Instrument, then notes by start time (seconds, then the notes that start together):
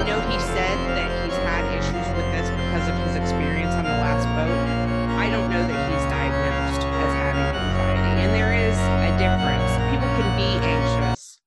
pipe organ
0.05 F1 F2 F5
0.26 C5
0.45 A4
0.66 C4 C5
0.87 F5
1.08 C5
1.28 F#1 F#2 C#5
1.50 A#4
1.71 C#3
1.92 F1 F2 F5
2.14 C5
2.35 A4
2.56 C4 C5
2.78 F5
2.99 C5
3.19 C4 A4
3.41 C5
3.62 F5
3.83 A#1 A#2 F5
4.04 C#5
4.24 A#4
4.45 C#4 C#5
4.66 F5
4.86 C#5
5.07 C#4 A#4
5.28 C#5
5.49 F5
5.69 C#2 C#3 F5
5.90 C#5
6.10 A#4
6.30 C#4 C#5
6.50 F5
6.71 C#5
6.91 C#4 A#4
7.12 C#5
7.33 F5
7.53 F#1 F#2 F#5
7.73 C#5
7.95 A#4
8.15 C#4 C#5
8.36 F#5
8.56 C#5
8.76 C#4 A#4
8.97 C#5
9.17 F#5
9.37 A#1 A#2 F#5
9.58 C#5
9.78 A#4
9.99 C#4 C#5
10.19 F#5
10.39 C#5
10.60 C#4 A#4
10.80 C#5
11.01 F#5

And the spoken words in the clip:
know he said that he's had issues with this because of his experience on the last boat, I don't know that he's diagnosed as having anxiety. And there is a difference. People can be anxious